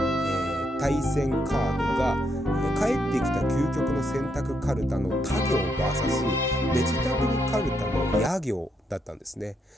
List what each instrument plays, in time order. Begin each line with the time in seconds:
Already playing: grand piano E3 G3, tonewheel organ C4 E4 G4, trumpet E5
0.00 grand piano C4 E4 C5
0.08 fingered electric bass G1
0.56 fingered electric bass A#1
0.85 fingered electric bass G#1, grand piano G#5
1.04 fingered electric bass G1, grand piano G5
1.31 grand piano G3 C4 E4 A#4 E5
1.49 fingered electric bass G1, grand piano G2 G3 A#3 C#4 A#4, tonewheel organ A#3 C#4, trumpet G4
1.78 trumpet A#4
1.87 grand piano G3 A#3 C#4 G4
1.98 fingered electric bass F1
2.45 fingered electric bass G1, grand piano G2 G3 D4 F4 B4, tonewheel organ F3 G3 B3 D4, trumpet G4
2.94 fingered electric bass A#1
3.20 fingered electric bass B1, grand piano G3 D4 F4 B4, trumpet F4
3.40 fingered electric bass C2, grand piano C3 G3 C4 E4 C5, tonewheel organ C4 E4, trumpet E4
3.77 grand piano G3 C4 E4 C5
3.88 fingered electric bass A#1
4.35 fingered electric bass C2
4.63 fingered electric bass C#2
4.82 fingered electric bass C2
5.10 fingered electric bass A#1, grand piano G3 C4 E4 C5
5.29 fingered electric bass C2, grand piano C3 C4 E4 F#4, string section C4 E4 G4, tonewheel organ G4 C5 E5 C6
5.37 grand piano G4
5.76 fingered electric bass G1, string section E4 G4 A#4
6.03 fingered electric bass A#1, grand piano C4 E4 G4
6.24 fingered electric bass C2, string section E4 G4 C5
6.51 fingered electric bass C2
6.61 grand piano C4 E4 G4
6.71 fingered electric bass E2, string section E4 G4 A#4
6.98 fingered electric bass B1
7.18 fingered electric bass C2, grand piano C3 C4 F4 G#4, string section C4 F4 G#4, tonewheel organ G#4 F5 C6
7.65 fingered electric bass A#1, string section G#3 C4 F4
7.92 fingered electric bass G#1, grand piano C4 F4 A#4
8.12 fingered electric bass A1, grand piano A2 A3 C4 D#4 F4 C5, tonewheel organ C5 D#5 F5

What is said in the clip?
えー、対戦カードが、えー、帰ってきた究極の選択カルタの他行 VS ベジタブルカルタの野行だったんですね。